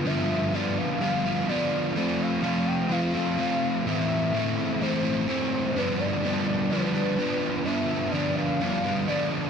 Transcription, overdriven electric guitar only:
\new Staff \with { instrumentName = "Overdriven electric guitar" } { \time 4/4 \key g \mixolydian \tempo 4 = 126 <g, d f b f'>4 <d f b f'>4 <g, d f b f'>8 <f b f'>8 <d f b f'>4 | <f a c' f'>4 <f a c' f'>4 <f a c' f'>8 <a c' f'>8 <f a c' f'>4 | <a, e a c' e'>4 <e a c' e'>4 <a, e a c' e'>8 <a c' e'>8 <e a c' e'>4 | <g, d f b d'>4 <d f b d'>4 <g, d f b d'>8 <f b d'>8 <d f b d'>4 |
<g, d f b d'>4 <d f b d'>4 <g, d f b d'>8 <f b d'>8 <d f b d'>4 | }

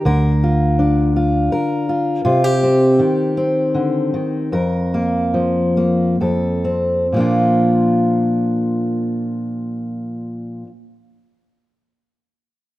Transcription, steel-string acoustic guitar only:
\new Staff \with { instrumentName = "Steel-string acoustic guitar" } { \time 3/4 \key bes \major \tempo 4 = 70 << { bes'8 f'4 f'8 bes'8 f'8 | f'16 g'16 c'4 c'4. | bes'8 bes4 bes8 a'8 c'8 | <f bes d' f'>2.~ |
<f bes d' f'>2. | } \\ { d4 d'2 | c4 ees4 d8 ees8 | f,4 f4 f,4 | bes,2.~ |
bes,2. | } >> }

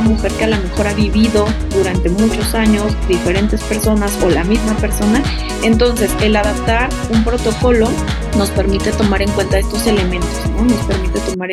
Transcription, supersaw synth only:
\new Staff \with { instrumentName = "Supersaw synth" } { \time 4/4 \key dis \phrygian \tempo 4 = 127 <dis gis dis' fis''>8 <dis gis dis' cis''>4 <dis gis dis' cis''>4 <dis gis dis' cis''>8 r8 <ais, gis dis' cis''>8 | r8 <ais, ais gis' cis''>4 <ais, ais gis' cis''>4 <ais, ais gis' cis''>8 r8 <ais gis' cis''>8 | r8 <gis, gis fis' b'>4 <gis, gis fis' b'>4 <gis, gis fis' b'>8 r8 <gis fis' b'>8 | r8 <b, b fis' cis''>4 <b, b fis' cis''>4 <b, b fis' cis''>8 r8 <dis gis dis' fis''>8~ |
<dis gis dis' fis''>8 <dis gis dis' cis''>4 <dis gis dis' cis''>4 <dis gis dis' cis''>8 r8 <ais, gis dis' cis''>8 | r8 <ais, ais gis' cis''>4 <ais, ais gis' cis''>4 <ais, ais gis' cis''>8 r8 <ais gis' cis''>8 | }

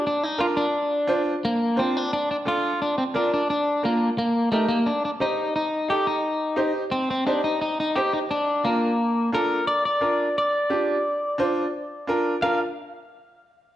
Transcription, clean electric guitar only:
\new Staff \with { instrumentName = "Clean electric guitar" } { \time 4/4 \key bes \major \tempo 4 = 175 d'8 ees'8 f'8 d'2 r8 | bes4 c'8 d'8 d'8 d'8 f'4 | d'8 c'8 d'8 d'8 d'4 bes8. r16 | bes4 a8 bes8 d'8 d'8 ees'4 |
ees'4 g'8 ees'2 r8 | c'8 c'8 d'8 ees'8 ees'8 ees'8 g'8 ees'8 | d'4 bes2 bes'4 | d''8 d''4. d''2~ |
d''2. r4 | f''8 r2. r8 | }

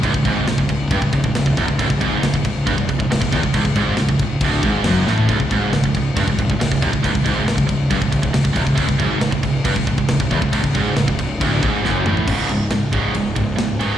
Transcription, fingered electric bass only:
\new Staff \with { instrumentName = "Fingered electric bass" } { \clef bass \time 4/4 \key cis \minor \tempo 4 = 137 cis,,16 cis,,16 gis,,8 cis,,16 cis,,16 cis,,8 g,,16 cis,,16 cis,,16 cis,,16 cis,,16 cis,,16 e,,16 cis,,16 | cis,,16 cis,,16 gis,,8 cis,,16 cis,,16 cis,,8 g,,16 cis,,16 cis,,16 cis,,16 cis,,16 cis,,16 e,,16 cis,,16 | cis,,16 cis,,16 gis,,8 cis,,16 cis,,16 cis,,8 d,,8 gis,,8 fis,,8 a,,8 | cis,,16 cis,,16 gis,,8 cis,,16 cis,,16 cis,,8 g,,16 cis,,16 cis,,16 cis,,16 cis,,16 cis,,16 e,,16 cis,,16 |
cis,,16 cis,,16 gis,,8 cis,,16 cis,,16 cis,,8 g,,16 cis,,16 cis,,16 cis,,16 cis,,16 cis,,16 e,,16 cis,,16 | cis,,16 cis,,16 gis,,8 cis,,16 cis,,16 cis,,8 g,,16 cis,,16 cis,,16 cis,,16 cis,,16 cis,,16 e,,16 cis,,16 | cis,,16 cis,,16 gis,,8 cis,,16 cis,,16 cis,,8 d,,8 gis,,8 fis,,8 a,,8 | cis,,8 cis,,8 cis,,8 cis,,8 cis,,8 cis,,8 cis,,4 | }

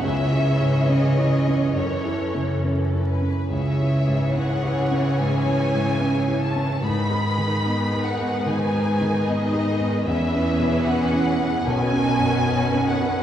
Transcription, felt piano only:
\new Staff \with { instrumentName = "Felt piano" } { \time 4/4 \key cis \minor \tempo 4 = 73 \tuplet 3/2 { cis,8 e'8 gis,8 cis'8 e'8 cis'8 fis,8 e'8 cis8 cis'8 e'8 cis'8 } | \tuplet 3/2 { cis,8 e'8 gis,8 cis'8 e'8 cis'8 gis,8 e'8 gis,8 cis'8 e'8 cis'8 } | \tuplet 3/2 { gis,8 dis'8 dis8 b8 dis'8 b8 dis8 dis'8 dis8 b8 dis'8 b8 } | \tuplet 3/2 { e,8 cis'8 b,8 b8 cis'8 b8 b,,8 cis'8 fis,8 b8 cis'8 b8 } | }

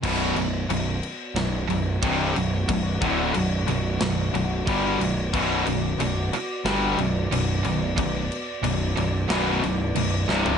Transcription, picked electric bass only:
\new Staff \with { instrumentName = "Picked electric bass" } { \clef bass \time 4/4 \key b \minor \tempo 4 = 91 b,,,8 b,,,8 b,,,8 r8 b,,,8 b,,,8 c,,8 b,,,8 | b,,,8 d,,8 b,,,8 b,,,8 b,,,8 b,,,8 g,,8 b,,,8 | b,,,8 b,,,8 b,,,8 r8 g,,8 b,,,8 b,,,8 b,,,8 | b,,,8 r8 b,,,8 b,,,8 b,,,8 b,,,8 b,,,8 c,,8 | }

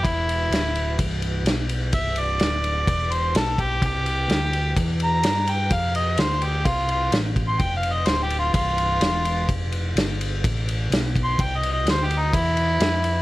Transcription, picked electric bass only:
\new Staff \with { instrumentName = "Picked electric bass" } { \clef bass \time 4/4 \key c \major \tempo 4 = 127 e,,4 d,,4 c,,4 b,,4 | c,,4 d,,4 e,,4 b,,4 | c,4 d,4 e,4 g,4 | f,4 d,4 c,4 a,,4 |
f,,4 d,,4 c,,4 e,,4 | f,,4 g,,4 a,,4 b,,4 | c,4 d,4 e,4 f,4 | }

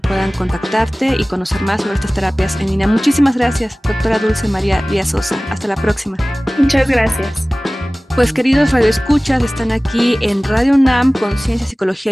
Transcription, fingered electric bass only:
\new Staff \with { instrumentName = "Fingered electric bass" } { \clef bass \time 4/4 \key ees \lydian \tempo 4 = 103 bes,,8 bes,,16 r8 d,16 r16 c,16 r8 f,8 r16 c,16 c,16 d,16 | ees,8 ees,16 r8 f,16 r16 ees,16 r8 bes,,8 r16 g,,16 c,16 des,16 | ees,8 ees,16 r8 f,16 r16 ees,16 r8 bes,,8 r16 g,,16 c,16 des,16 | ees,8 ees,16 r8 f,16 r16 ees,16 ees16 r16 ees16 ees,16 bes,,16 r16 g,,16 a,,16 |
bes,,8 bes,,16 r8 d,16 r16 c,16 r8 f,8 r16 c,16 c,16 d,16 | }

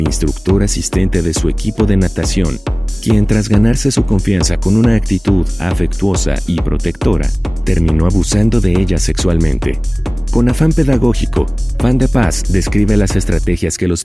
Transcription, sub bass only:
\new Staff \with { instrumentName = "Sub bass" } { \clef bass \time 4/4 \key c \major \tempo 4 = 138 r1 | r1 | r1 | r1 |
r8 e,,16 e,,16 r8 e,,16 e,,16 r8 e,,16 e,,16 r8 e,,16 e,,16 | r8 e,,16 e,,16 r8 e,,16 e,,16 r8 e,,16 e,,16 r8 e,,16 e,,16 | r8 e,,16 e,,16 r8 e,,16 e,,16 r8 e,,16 e,,16 r8 e,,16 e,,16 | r8 e,,16 e,,16 r8 e,,16 e,,16 r8 e,,16 e,,16 r4 | }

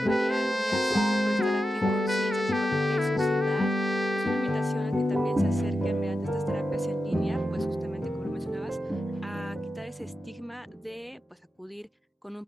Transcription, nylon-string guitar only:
\new Staff \with { instrumentName = "Nylon-string guitar" } { \time 4/4 \key g \major \tempo 4 = 136 << { <c' g' b'>4 r8 <c' fis' bes'>4. <c' ges' bes'>4 | <b fis' a'>4. <b a'>4. <b fis' a'>4 | <b a'>4. <b a'>4. <b fis' a'>8 r8 | <d' e' b'>8 r8 <d' e' b'>4 r8 <d' e' b'>4. |
<a ees' g'>8 r8 <a ees' g'>4 r8 <a ees' g'>4. | <e b d'>8 r8 <e b d'>4 r8 <e b d'>4. | <a ees' g'>8 r8 <a ees' g'>4. <a ees' g'>4. | } \\ { a2 aes2 | g2 d2 | g2 d2 | g2 d2 |
f2 c2 | g,2 d2 | f2 c2 | } >> }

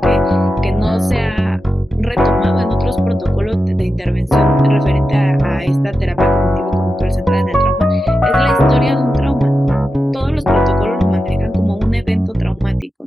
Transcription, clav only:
\new Staff \with { instrumentName = "Clav" } { \time 4/4 \key fis \dorian \tempo 4 = 112 << { r1 | r1 | r1 | r4. b'8 cis''8 dis''8 e''16 <dis'' fis''>16 <cis'' e'' fis''>16 <ais' cis''>16~ |
<ais' cis''>16 r2. r8. | r1 | } \\ { <fis cis' e' b'>1 | <fis cis' e' b'>1 | <cis b dis' e'>2.~ <cis b dis' e'>8 <fis cis' e' b'>8~ | <fis cis' e' b'>2.~ <fis cis' e' b'>8 r8 |
<cis b dis' e'>2.~ <cis b dis' e'>8 <fis cis' e' ais' b'>8~ | <fis cis' e' ais' b'>2.~ <fis cis' e' ais' b'>8 r8 | } >> }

